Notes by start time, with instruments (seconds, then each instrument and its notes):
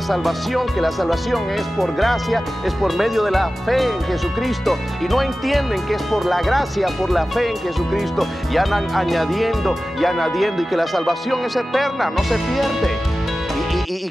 Already playing: fingered electric bass E2, clean electric guitar E2 E3 B3 E4, trumpet G#4
0.02 clean electric guitar B4, closed hi-hat
0.23 clean electric guitar B2 E4 G#4, trumpet D#5, snare, closed hi-hat
0.46 clean electric guitar B3, trumpet B4, closed hi-hat
0.68 clean electric guitar E2 B3 C#5, fingered electric bass E2, kick, closed hi-hat
0.91 clean electric guitar E4, trumpet G#4, snare, closed hi-hat
1.12 clean electric guitar E2 B3 B4, fingered electric bass E2, trumpet B4, kick, closed hi-hat
1.35 clean electric guitar G#4, closed hi-hat
1.57 trumpet G#4, clean electric guitar E5, snare, closed hi-hat
1.79 clean electric guitar E3 B3, closed hi-hat
2.01 fingered electric bass E2, clean electric guitar G#4 D#5, trumpet B4, kick, snare, closed hi-hat
2.23 trumpet G#4, clean electric guitar B4, closed hi-hat
2.44 fingered electric bass B1, clean electric guitar B2 D#4 G#4, snare, closed hi-hat
2.67 fingered electric bass D#2, clean electric guitar A3, kick, snare, closed hi-hat
2.78 clean electric guitar B3
2.89 clean electric guitar G#2 C#5, closed hi-hat
3.10 clean electric guitar A2, closed hi-hat
3.33 fingered electric bass B1, clean electric guitar B2 A3 A4, trumpet D#4, kick, closed hi-hat
3.56 clean electric guitar D#4, trumpet F#4, closed hi-hat
3.78 clean electric guitar D#4 D#5, snare, closed hi-hat
4.00 fingered electric bass A1, clean electric guitar F#3 A3, trumpet C#5, kick, closed hi-hat
4.22 fingered electric bass B1, clean electric guitar A4 C#5, kick, closed hi-hat
4.44 clean electric guitar B4, trumpet B4, snare, closed hi-hat
4.66 clean electric guitar F#2 D#4 A4, trumpet A4, snare, closed hi-hat
4.88 clean electric guitar A3, closed hi-hat
4.92 trumpet F#4
5.10 fingered electric bass B1, clean electric guitar B2 A3 D#5, kick, closed hi-hat
5.31 clean electric guitar D#4, closed hi-hat
5.36 trumpet A4
5.49 trumpet A4
5.54 fingered electric bass C#2, clean electric guitar C#3 E3 B3 E4 G#4, trumpet G#4, kick, closed hi-hat
5.77 clean electric guitar E4, snare, closed hi-hat
5.99 clean electric guitar E4 D#5, snare, closed hi-hat
6.20 clean electric guitar E3 B3, closed hi-hat
6.43 fingered electric bass C#2, clean electric guitar E4 C#5, kick, closed hi-hat
6.66 clean electric guitar A4, closed hi-hat
6.87 fingered electric bass G#1, clean electric guitar G#2 E4 G#4, snare, closed hi-hat
7.10 fingered electric bass B1, clean electric guitar B3, kick, closed hi-hat
7.31 clean electric guitar C#3 C#5, closed hi-hat
7.54 clean electric guitar D#3, snare, closed hi-hat
7.76 clean electric guitar E2 A3 B4, fingered electric bass E2, trumpet E4, kick, closed hi-hat
7.89 clean electric guitar B3
7.99 clean electric guitar B3, closed hi-hat
8.12 trumpet C#4
8.21 clean electric guitar E4 E5, snare, closed hi-hat
8.43 fingered electric bass D#2, clean electric guitar E3 A3, trumpet D#4, kick, snare, closed hi-hat
8.55 clean electric guitar B3
8.65 fingered electric bass E2, clean electric guitar B3 D#5, trumpet E4, kick, closed hi-hat
8.86 clean electric guitar B4, closed hi-hat
9.09 clean electric guitar B2 E4 G#4, trumpet G#4, snare, closed hi-hat
9.32 clean electric guitar B3, closed hi-hat
9.53 clean electric guitar E2 B3 C#5, fingered electric bass E2, kick, snare, closed hi-hat
9.75 clean electric guitar G#4, trumpet C#5, closed hi-hat
9.97 clean electric guitar E2 B3 B4, trumpet B4
10.21 clean electric guitar G#4
10.42 clean electric guitar E5
10.65 clean electric guitar E3 B3
10.86 clean electric guitar G#4 D#5
11.09 clean electric guitar B4
11.30 clean electric guitar B2 D#4 G#4
11.54 clean electric guitar B3
11.74 clean electric guitar F#2 C#5
11.97 clean electric guitar G#2
12.17 fingered electric bass A1, overdriven electric guitar A2 E3 A3 C#4, trumpet E4, clean electric guitar A4, kick, crash
12.21 overdriven electric guitar E4
12.40 snare, ride
12.60 fingered electric bass A2, trumpet C#5, clean electric guitar C#5, snare, ride
12.82 overdriven electric guitar A2 E3 A3 C#4 E4, clean electric guitar E5, kick, ride
13.05 fingered electric bass A1, trumpet A4, kick, snare, ride
13.27 trumpet B4, clean electric guitar C#5, ride
13.48 fingered electric bass A1, overdriven electric guitar A2 E3 A3 C#4, trumpet G#4, clean electric guitar B4, snare, ride
13.52 overdriven electric guitar E4
13.70 clean electric guitar A4, kick, ride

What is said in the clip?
salvación, que la salvación es por gracia, es por medio de la fe en Jesucristo y no entienden que es por la gracia, por la fe en Jesucristo y andan añadiendo y añadiendo y que la salvación es eterna, no se pierde. Y,